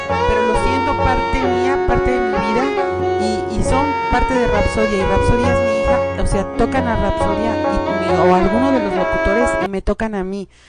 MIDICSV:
0, 0, Header, 1, 4, 480
1, 0, Start_track
1, 0, Tempo, 442804
1, 112, Time_signature, 4, 2, 24, 8
1, 10473, End_track
2, 0, Start_track
2, 0, Title_t, "Sarangi"
2, 0, Program_c, 0, 110
2, 113, Note_on_c, 0, 70, 90
2, 232, Note_off_c, 0, 70, 0
2, 232, Note_on_c, 0, 71, 90
2, 598, Note_on_c, 0, 70, 90
2, 615, Note_off_c, 0, 71, 0
2, 1074, Note_off_c, 0, 70, 0
2, 1081, Note_on_c, 0, 70, 85
2, 1566, Note_on_c, 0, 66, 80
2, 1583, Note_off_c, 0, 70, 0
2, 2047, Note_off_c, 0, 66, 0
2, 2052, Note_on_c, 0, 66, 82
2, 2544, Note_on_c, 0, 70, 84
2, 2560, Note_off_c, 0, 66, 0
2, 2858, Note_off_c, 0, 70, 0
2, 2858, Note_on_c, 0, 68, 84
2, 3016, Note_on_c, 0, 66, 74
2, 3032, Note_off_c, 0, 68, 0
2, 3250, Note_off_c, 0, 66, 0
2, 3256, Note_on_c, 0, 66, 69
2, 3702, Note_off_c, 0, 66, 0
2, 4005, Note_on_c, 0, 70, 88
2, 4713, Note_on_c, 0, 71, 83
2, 4729, Note_off_c, 0, 70, 0
2, 4935, Note_on_c, 0, 73, 96
2, 4951, Note_off_c, 0, 71, 0
2, 5175, Note_off_c, 0, 73, 0
2, 5181, Note_on_c, 0, 73, 81
2, 5428, Note_on_c, 0, 71, 90
2, 5445, Note_off_c, 0, 73, 0
2, 5906, Note_on_c, 0, 73, 84
2, 5923, Note_off_c, 0, 71, 0
2, 6618, Note_off_c, 0, 73, 0
2, 7095, Note_on_c, 0, 61, 67
2, 7335, Note_on_c, 0, 64, 78
2, 7351, Note_off_c, 0, 61, 0
2, 7816, Note_off_c, 0, 64, 0
2, 7816, Note_on_c, 0, 64, 89
2, 7935, Note_off_c, 0, 64, 0
2, 7935, Note_on_c, 0, 63, 89
2, 8530, Note_on_c, 0, 64, 78
2, 8547, Note_off_c, 0, 63, 0
2, 8773, Note_on_c, 0, 66, 84
2, 8789, Note_off_c, 0, 64, 0
2, 9007, Note_on_c, 0, 64, 84
2, 9023, Note_off_c, 0, 66, 0
2, 9493, Note_on_c, 0, 63, 81
2, 9509, Note_off_c, 0, 64, 0
2, 9643, Note_off_c, 0, 63, 0
2, 9649, Note_on_c, 0, 66, 67
2, 9711, Note_on_c, 0, 64, 95
2, 9728, Note_off_c, 0, 66, 0
2, 10430, Note_on_c, 0, 66, 83
2, 10446, Note_off_c, 0, 64, 0
2, 10473, Note_off_c, 0, 66, 0
2, 10473, End_track
3, 0, Start_track
3, 0, Title_t, "Tanpura"
3, 0, Program_c, 1, 104
3, 0, Note_on_c, 1, 42, 62
3, 0, Note_on_c, 1, 49, 57
3, 43, Note_on_c, 1, 37, 60
3, 652, Note_off_c, 1, 42, 0
3, 652, Note_on_c, 1, 42, 63
3, 1276, Note_off_c, 1, 49, 0
3, 1276, Note_on_c, 1, 49, 56
3, 1893, Note_off_c, 1, 49, 0
3, 1893, Note_on_c, 1, 49, 58
3, 2502, Note_off_c, 1, 37, 0
3, 2506, Note_on_c, 1, 37, 56
3, 3130, Note_off_c, 1, 42, 0
3, 3134, Note_on_c, 1, 42, 58
3, 3739, Note_off_c, 1, 49, 0
3, 3739, Note_on_c, 1, 49, 56
3, 4366, Note_off_c, 1, 49, 0
3, 4366, Note_on_c, 1, 49, 54
3, 4977, Note_off_c, 1, 37, 0
3, 4982, Note_on_c, 1, 37, 54
3, 5600, Note_off_c, 1, 42, 0
3, 5604, Note_on_c, 1, 42, 56
3, 6207, Note_off_c, 1, 49, 0
3, 6207, Note_on_c, 1, 49, 58
3, 6809, Note_off_c, 1, 49, 0
3, 6809, Note_on_c, 1, 49, 51
3, 7433, Note_off_c, 1, 37, 0
3, 7438, Note_on_c, 1, 37, 61
3, 8031, Note_off_c, 1, 42, 0
3, 8035, Note_on_c, 1, 42, 53
3, 8653, Note_off_c, 1, 49, 0
3, 8653, Note_on_c, 1, 49, 54
3, 9269, Note_off_c, 1, 49, 0
3, 9269, Note_on_c, 1, 49, 61
3, 9880, Note_off_c, 1, 37, 0
3, 9884, Note_on_c, 1, 37, 61
3, 10473, Note_off_c, 1, 37, 0
3, 10473, Note_off_c, 1, 42, 0
3, 10473, Note_off_c, 1, 49, 0
3, 10473, End_track
4, 0, Start_track
4, 0, Title_t, "Tabla"
4, 103, Note_on_c, 9, 60, 75
4, 103, Note_on_c, 9, 64, 69
4, 211, Note_off_c, 9, 60, 0
4, 211, Note_off_c, 9, 64, 0
4, 587, Note_on_c, 9, 60, 77
4, 587, Note_on_c, 9, 64, 66
4, 696, Note_off_c, 9, 60, 0
4, 696, Note_off_c, 9, 64, 0
4, 834, Note_on_c, 9, 62, 57
4, 943, Note_off_c, 9, 62, 0
4, 953, Note_on_c, 9, 64, 48
4, 1061, Note_off_c, 9, 64, 0
4, 1069, Note_on_c, 9, 60, 69
4, 1069, Note_on_c, 9, 64, 66
4, 1177, Note_off_c, 9, 60, 0
4, 1177, Note_off_c, 9, 64, 0
4, 1313, Note_on_c, 9, 64, 52
4, 1422, Note_off_c, 9, 64, 0
4, 1550, Note_on_c, 9, 63, 72
4, 1550, Note_on_c, 9, 64, 62
4, 1659, Note_off_c, 9, 63, 0
4, 1659, Note_off_c, 9, 64, 0
4, 2044, Note_on_c, 9, 60, 80
4, 2152, Note_off_c, 9, 60, 0
4, 2524, Note_on_c, 9, 60, 81
4, 2633, Note_off_c, 9, 60, 0
4, 2770, Note_on_c, 9, 37, 56
4, 2878, Note_off_c, 9, 37, 0
4, 3006, Note_on_c, 9, 60, 80
4, 3114, Note_off_c, 9, 60, 0
4, 3247, Note_on_c, 9, 37, 57
4, 3356, Note_off_c, 9, 37, 0
4, 3484, Note_on_c, 9, 63, 69
4, 3593, Note_off_c, 9, 63, 0
4, 3962, Note_on_c, 9, 63, 76
4, 3962, Note_on_c, 9, 64, 70
4, 4070, Note_off_c, 9, 63, 0
4, 4070, Note_off_c, 9, 64, 0
4, 4453, Note_on_c, 9, 62, 73
4, 4561, Note_off_c, 9, 62, 0
4, 4578, Note_on_c, 9, 62, 57
4, 4686, Note_off_c, 9, 62, 0
4, 4692, Note_on_c, 9, 37, 54
4, 4800, Note_off_c, 9, 37, 0
4, 4817, Note_on_c, 9, 62, 50
4, 4925, Note_off_c, 9, 62, 0
4, 4933, Note_on_c, 9, 60, 78
4, 4933, Note_on_c, 9, 64, 62
4, 5042, Note_off_c, 9, 60, 0
4, 5042, Note_off_c, 9, 64, 0
4, 5178, Note_on_c, 9, 64, 49
4, 5287, Note_off_c, 9, 64, 0
4, 5413, Note_on_c, 9, 60, 65
4, 5413, Note_on_c, 9, 64, 61
4, 5522, Note_off_c, 9, 60, 0
4, 5522, Note_off_c, 9, 64, 0
4, 5655, Note_on_c, 9, 62, 59
4, 5763, Note_off_c, 9, 62, 0
4, 5893, Note_on_c, 9, 60, 95
4, 5893, Note_on_c, 9, 64, 90
4, 6001, Note_off_c, 9, 60, 0
4, 6001, Note_off_c, 9, 64, 0
4, 6371, Note_on_c, 9, 60, 81
4, 6371, Note_on_c, 9, 64, 69
4, 6479, Note_off_c, 9, 60, 0
4, 6479, Note_off_c, 9, 64, 0
4, 6611, Note_on_c, 9, 64, 50
4, 6719, Note_off_c, 9, 64, 0
4, 6849, Note_on_c, 9, 60, 72
4, 6849, Note_on_c, 9, 64, 67
4, 6958, Note_off_c, 9, 60, 0
4, 6958, Note_off_c, 9, 64, 0
4, 7087, Note_on_c, 9, 62, 60
4, 7195, Note_off_c, 9, 62, 0
4, 7212, Note_on_c, 9, 64, 50
4, 7320, Note_off_c, 9, 64, 0
4, 7328, Note_on_c, 9, 63, 68
4, 7328, Note_on_c, 9, 64, 65
4, 7436, Note_off_c, 9, 63, 0
4, 7436, Note_off_c, 9, 64, 0
4, 7809, Note_on_c, 9, 60, 77
4, 7809, Note_on_c, 9, 64, 67
4, 7918, Note_off_c, 9, 60, 0
4, 7918, Note_off_c, 9, 64, 0
4, 8284, Note_on_c, 9, 60, 80
4, 8284, Note_on_c, 9, 64, 63
4, 8393, Note_off_c, 9, 60, 0
4, 8393, Note_off_c, 9, 64, 0
4, 8530, Note_on_c, 9, 64, 50
4, 8639, Note_off_c, 9, 64, 0
4, 8768, Note_on_c, 9, 60, 75
4, 8768, Note_on_c, 9, 64, 68
4, 8877, Note_off_c, 9, 60, 0
4, 8877, Note_off_c, 9, 64, 0
4, 9014, Note_on_c, 9, 64, 50
4, 9123, Note_off_c, 9, 64, 0
4, 9254, Note_on_c, 9, 63, 70
4, 9254, Note_on_c, 9, 64, 59
4, 9362, Note_off_c, 9, 63, 0
4, 9362, Note_off_c, 9, 64, 0
4, 9723, Note_on_c, 9, 60, 72
4, 9831, Note_off_c, 9, 60, 0
4, 10198, Note_on_c, 9, 60, 76
4, 10307, Note_off_c, 9, 60, 0
4, 10430, Note_on_c, 9, 37, 58
4, 10473, Note_off_c, 9, 37, 0
4, 10473, End_track
0, 0, End_of_file